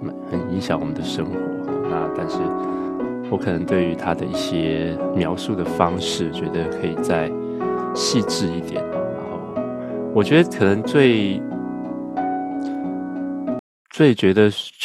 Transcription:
Already playing: F#2 F#3 C#4 D#4 C#5
0.34 B2 B4
0.68 C#4 D#4
1.01 F#3 C#4 D#4
1.33 C#4 D#4 A#4
1.68 F#2 G#4
1.84 F#4
2.01 C#4 D#4
2.18 E4
2.33 F#3 C#4 D#4 F#4
2.68 C#4 D#4
3.00 B2 B4
3.35 C#4 D#4
3.68 F#3 C#4 D#4 C#5
4.01 C#4 D#4
4.33 F#2 D#5
4.66 C#4 D#4
4.99 F#3 C#4 D#4 C#5
5.32 C#4 D#4
5.66 E2 B4
6.00 G#3 E4
6.33 F#3 G#3 E4
6.64 G#3 E4 A#4
6.97 B2 G#4
7.29 G#3 E4
7.60 F#3 G#3 E4 F#4
7.78 G#4
7.94 G#3 E4 B4
8.10 A#4
8.27 E2 B4
8.60 G#3 E4
8.76 D#5
8.92 F#3 G#3 E4 C#5
9.26 G#3 E4
9.56 B2 D#5
9.90 G#3 E4
10.22 F#3 G#3 E4
10.54 G#3 E4
10.84 B2 B4
11.18 C#4 D#4
11.51 F#3 C#4 D#4
11.85 C#4 D#4
12.17 F#2 F#5
12.51 C#4 D#4
12.83 F#3 C#4 D#4
13.16 C#4 D#4
13.47 B2 D#5

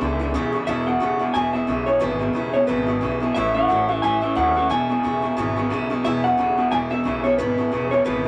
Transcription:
Already playing: E5
0.00 C#2 E2 D3 E3 G#3 B3 E4
0.19 E2 D3 E3 G#3 B3 E4
0.34 E2 B2 C#3 E3 G#3 B3 E4
0.53 E2 C#3 E3 G#3 B3 E4
0.67 E1 E2 B2 E3 G#3 B3 E4 E5
0.86 E2 B2 E3 G#3 B3 E4 F#5
1.00 E1 E2 C#3 E3 G#3 B3 E4
1.19 E2 B2 E3 G#3 B3 E4
1.34 E1 E2 B2 E3 G#3 B3 E4 G#5
1.53 E2 B2 E3 G#3 B3 E4 E5
1.67 B1 E2 C#3 E3 G#3 B3 E4
1.86 E2 B2 E3 G#3 B3 E4 C#5
2.00 G#1 E2 B2 E3 G#3 B3 E4 B4
2.19 E2 B2 E3 G#3 B3 E4
2.33 E1 E2 C#3 E3 G#3 B3 E4
2.53 E2 B2 E3 G#3 B3 E4 C#5
2.67 G#1 E2 B2 E3 G#3 B3 E4 B4
2.87 E2 B2 E3 G#3 B3 E4
3.01 B1 E2 C#3 E3 G#3 B3 E4
3.20 E2 B2 E3 G#3 B3 E4
3.34 A1 A2 E3 A3 C#4 E4 E5
3.54 A2 E3 A3 C#4 E4 F#5
3.69 A1 A2 E3 F#3 A3 C#4 E4
3.89 A2 E3 A3 C#4 E4
4.02 A1 A2 E3 A3 C#4 E4 G#5
4.22 A2 E3 A3 C#4 E4 E5
4.35 D#2 A2 E3 F#3 A3 C#4 E4 F#5
4.55 A2 E3 A3 C#4 E4
4.70 E1 E2 B2 E3 G#3 B3 E4 G#5
4.89 E2 B2 E3 G#3 B3 E4
5.03 E1 E2 C#3 E3 G#3 B3 E4
5.22 E2 B2 E3 G#3 B3 E4
5.37 G#1 E2 B2 E3 G#3 B3 E4
5.56 E2 B2 E3 G#3 B3 E4
5.70 B1 E2 C#3 E3 G#3 B3 E4
5.90 E2 B2 E3 G#3 B3 E4
6.04 E1 E2 B2 E3 G#3 B3 E4 E5
6.23 E2 B2 E3 G#3 B3 E4 F#5
6.37 E1 E2 C#3 E3 G#3 B3 E4
6.57 E2 B2 E3 G#3 B3 E4
6.71 E1 E2 B2 E3 G#3 B3 E4 G#5
6.90 E2 B2 E3 G#3 B3 E4 E5
7.04 B1 E2 C#3 E3 G#3 B3 E4
7.24 E2 B2 E3 G#3 B3 E4 C#5
7.38 G#1 E2 B2 E3 G#3 B3 E4 B4
7.58 E2 B2 E3 G#3 B3 E4
7.72 E1 E2 C#3 E3 G#3 B3 E4
7.91 E2 B2 E3 G#3 B3 E4 C#5
8.05 G#1 E2 B2 E3 G#3 B3 E4 B4
8.24 E4

